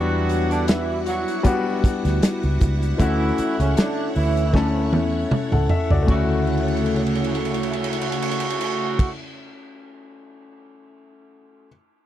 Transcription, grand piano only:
0.00 0.93 G3 medium
0.00 0.94 B3 medium
0.00 0.94 D4 medium
0.00 0.95 F#4 medium
1.43 2.47 G3 medium
1.43 2.48 B3 medium
1.43 2.48 D4 medium
1.43 2.49 F#4 medium
2.98 4.02 A3 medium
2.98 4.03 C#4 medium
2.98 4.03 E4 medium
2.98 4.04 F#4 medium
4.53 5.57 A3 medium
4.53 5.57 C#4 medium
4.53 5.58 E4 medium
4.53 5.32 A4 medium
5.52 5.69 A4 medium
5.52 5.69 F#5 medium
5.70 5.90 E5 medium
5.91 6.13 F#4 medium
5.91 6.27 D5 medium
6.03 9.06 A3 medium
6.07 9.08 C#4 medium
6.07 9.10 E4 medium
6.15 9.12 F#4 medium

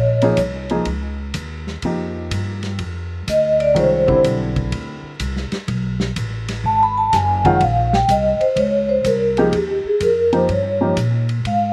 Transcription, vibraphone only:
0.00 0.21 C#5 medium
0.23 0.38 C#5 medium
3.29 3.60 D#5 medium
3.60 3.75 D5 medium
3.77 4.07 C5 medium
4.08 4.17 C5 medium
6.66 6.81 A5 medium
6.83 6.97 B5 loud
6.98 7.12 A5 medium
7.14 7.44 G#5 medium
7.46 7.61 F#5 loud
7.62 7.92 F5 medium
7.94 8.09 G5 medium
8.11 8.41 D#5 medium
8.41 8.56 C5 medium
8.59 8.89 C#5 medium
8.89 9.04 C5 medium
9.06 9.36 A#4 medium
9.37 9.52 G#4 medium
9.54 9.84 G4 medium
9.87 10.01 G#4 medium
10.02 10.32 A#4 medium
10.51 10.94 C#5 medium
11.47 11.73 F5 medium

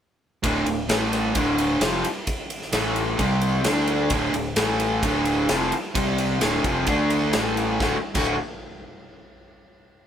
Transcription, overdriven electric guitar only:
0.43 0.66 D2 medium
0.43 0.66 A2 medium
0.43 0.66 D3 medium
0.68 0.85 D2 medium
0.68 0.85 A2 medium
0.89 1.34 A2 medium
0.89 1.35 E3 medium
0.89 1.35 A3 medium
1.35 1.81 D2 loud
1.35 1.81 A2 medium
1.35 1.81 D3 medium
1.82 2.04 F2 medium
1.82 2.04 C3 medium
1.82 2.04 F3 loud
2.74 3.19 A2 medium
2.74 3.19 E3 medium
2.74 3.19 A3 medium
3.20 3.65 C3 medium
3.20 3.65 G3 loud
3.20 3.66 C4 loud
3.66 4.11 D3 medium
3.66 4.11 A3 medium
3.66 4.11 D4 medium
4.11 4.32 D2 medium
4.11 4.32 A2 medium
4.11 4.34 D3 loud
4.33 4.52 D2 medium
4.33 4.52 A2 medium
4.56 5.02 A2 medium
4.56 5.02 E3 medium
4.56 5.02 A3 loud
5.03 5.49 D2 medium
5.03 5.49 A2 medium
5.03 5.49 D3 medium
5.49 5.72 F2 medium
5.49 5.72 C3 medium
5.49 5.72 F3 loud
5.95 6.41 C3 medium
5.95 6.41 G3 loud
5.95 6.41 C4 loud
6.41 6.64 D2 medium
6.41 6.64 A2 medium
6.41 6.65 D3 medium
6.65 6.88 F2 medium
6.65 6.88 C3 medium
6.65 6.88 F3 medium
6.89 7.34 D3 medium
6.89 7.34 A3 medium
6.89 7.35 D4 medium
7.34 7.80 A2 medium
7.34 7.80 E3 medium
7.34 7.80 A3 medium
7.81 7.95 D2 medium
7.81 7.95 A2 medium
7.81 7.95 D3 medium
7.81 7.95 A3 loud
7.81 7.96 F#4 medium
8.15 8.34 D2 medium
8.15 8.34 A2 medium
8.15 8.34 D3 loud
8.15 8.35 A3 loud
8.15 8.35 F#4 loud

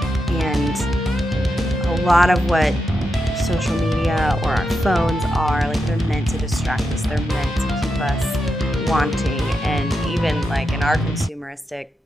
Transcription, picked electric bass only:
0.03 0.19 C2 loud
0.28 0.44 C2 loud
0.54 0.70 C2 loud
0.80 0.96 C2 medium
1.06 1.22 C2 medium
1.32 1.48 C2 loud
1.58 1.74 C2 medium
1.83 2.00 C2 medium
2.10 2.26 C2 medium
2.36 2.52 C2 medium
2.62 2.78 C2 medium
2.88 3.04 E1 medium
3.14 3.30 D1 medium
3.40 3.56 D1 medium
3.66 3.83 D1 medium
3.92 4.08 D1 medium
4.18 4.34 D1 medium
4.44 4.60 D1 loud
4.70 4.87 D1 loud
4.96 5.12 D1 medium
5.22 5.38 D1 medium
5.48 5.65 D1 medium
5.74 5.90 D1 loud
6.00 6.17 D1 medium
6.26 6.43 D1 medium
6.52 6.69 D1 loud
6.78 6.94 D1 medium
7.04 7.21 D1 medium
7.30 7.47 C2 medium
7.56 7.73 C2 medium
7.82 7.99 C2 medium
8.08 8.25 C2 medium
8.34 8.51 C2 medium
8.61 8.77 C2 loud
8.87 9.03 C2 medium
9.13 9.29 C2 medium
9.38 9.55 A1 medium
9.65 9.81 A1 medium
9.91 10.07 A1 medium
10.16 10.33 A1 medium
10.42 10.59 A1 medium
10.69 10.85 A1 medium
10.94 11.11 A1 loud
11.20 11.30 E1 medium

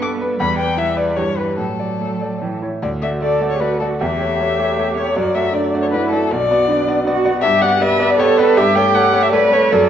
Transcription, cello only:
0.00 0.40 B3 medium
0.41 0.76 G3 medium
0.79 1.19 G3 medium
1.17 1.59 E3 medium
1.58 2.43 F#3 medium
2.41 2.62 E3 medium
3.21 3.62 A4 medium
3.60 4.02 F#4 medium
4.00 4.39 G4 medium
4.40 5.18 G4 medium
5.16 5.54 F#4 medium
5.54 5.94 D4 medium
5.92 6.30 E4 medium
6.31 6.70 F#4 medium
6.68 7.05 D4 medium
7.06 7.42 F#4 loud
7.43 7.80 G4 loud
7.81 8.17 B4 loud
8.18 8.59 A4 loud
8.57 9.36 G4 loud
9.34 9.74 B4 loud
9.73 9.90 A4 loud

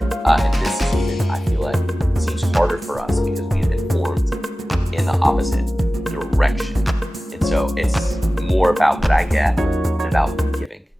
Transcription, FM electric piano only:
0.00 0.61 G#3 medium
0.00 0.62 C#4 medium
0.00 0.62 D#4 medium
0.00 0.62 F4 medium
0.00 0.82 G#4 medium
0.00 0.40 C#5 medium
0.00 0.10 F5 medium
0.12 0.37 F5 medium
0.27 0.39 D#5 medium
0.27 0.38 C6 medium
0.39 0.65 C#5 medium
0.39 0.64 G#5 medium
0.39 0.65 A#5 medium
0.66 0.80 C5 medium
0.66 0.80 G#5 medium
0.66 0.91 A#5 medium
0.81 1.07 G#4 medium
0.81 1.07 F5 medium
0.92 3.05 G#3 medium
0.92 3.05 C#4 medium
0.92 3.05 F4 medium
0.92 3.06 F#4 medium
0.92 3.06 A#4 medium
3.08 5.21 G#3 medium
3.08 5.21 C#4 medium
3.08 5.21 F4 medium
3.08 5.22 F#4 medium
3.08 3.17 A4 medium
3.17 5.25 A#4 medium
5.25 7.37 G#3 medium
5.25 7.37 C4 medium
5.25 7.38 C#4 medium
5.25 7.38 F4 medium
5.25 7.38 A#4 medium
7.41 9.53 G#3 medium
7.41 9.54 C#4 medium
7.41 9.54 F4 medium
7.41 9.54 C5 medium
7.41 9.55 C#5 medium
9.57 10.65 F#3 medium
9.57 10.65 C#4 medium
9.57 10.65 D#4 medium
9.57 10.65 F4 medium
9.57 9.66 G#4 medium
9.66 10.65 A#4 medium

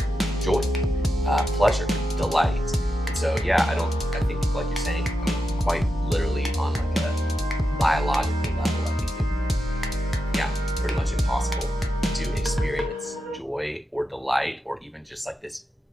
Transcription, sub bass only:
0.00 0.61 G#1 loud
0.62 1.46 C2 loud
1.47 2.30 G#1 loud
2.53 2.72 D#1 loud
2.74 3.15 A#1 loud
3.16 3.99 D2 medium
4.00 4.84 F1 loud
4.85 5.47 A#1 medium
5.48 5.89 G#1 loud
5.91 6.10 G#1 loud
6.12 6.53 C2 loud
6.54 7.37 D#2 loud
7.38 8.22 G1 loud
8.23 9.06 D#2 loud
9.29 9.48 A#1 loud
9.50 9.91 D#1 loud
9.92 10.75 G1 loud
10.77 11.60 A#1 loud
11.61 12.44 F1 loud
12.45 12.86 F1 loud

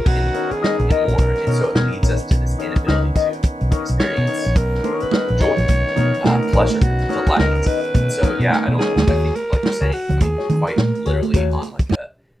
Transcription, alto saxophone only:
0.07 0.54 F#4 loud
0.52 0.92 G#4 medium
0.90 2.03 A#4 loud
4.00 4.59 C#5 loud
4.57 5.04 A#4 loud
5.02 5.43 B4 loud
5.41 6.25 C#5 loud
6.26 6.84 A#4 loud
6.82 7.41 F#4 loud
7.39 7.69 A#4 loud
7.67 8.51 B4 loud
8.79 9.37 G#4 loud
9.35 9.95 A#4 loud
9.93 10.21 F#4 medium
10.22 10.69 G#4 medium
10.68 11.06 A#4 medium

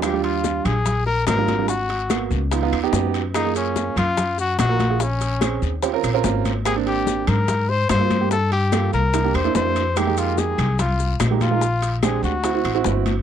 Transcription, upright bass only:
0.00 0.59 D#2 medium
0.65 1.23 A#1 medium
1.27 2.25 G#1 medium
2.30 2.69 C#2 medium
2.72 2.91 D#2 medium
2.92 3.90 F#2 medium
3.96 4.54 F#2 medium
4.59 5.56 A#1 medium
5.62 6.01 D#2 medium
6.03 6.23 A#1 medium
6.24 7.21 G#1 medium
7.28 7.86 G#2 medium
7.90 8.87 G2 loud
8.93 9.31 C2 medium
9.34 9.54 E2 medium
9.55 10.52 F2 medium
10.58 11.16 C2 loud
11.20 12.17 A#1 medium
12.23 12.61 D2 medium
12.64 12.84 A1 medium
12.85 13.22 G1 medium

